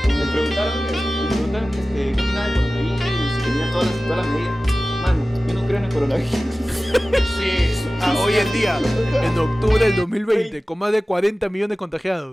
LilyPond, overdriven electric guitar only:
\new Staff \with { instrumentName = "Overdriven electric guitar" } { \time 12/8 \key g \minor \tempo 4. = 48 bes'8 g'8 g'8 r4 bes'4 g'8 c''4. g'8 | r2 r8 bes'4 g'8 c''4. g'8 | }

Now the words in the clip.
Uh. Les preguntaron, es- les preguntaron este, qué opinaba del coronavirus, si tenía todas las, todas las medidas. Mano, yo no creo en el coronavirus. Sí. Ah, hoy en día, en octubre del 2020, con más de 40 millones contagiados.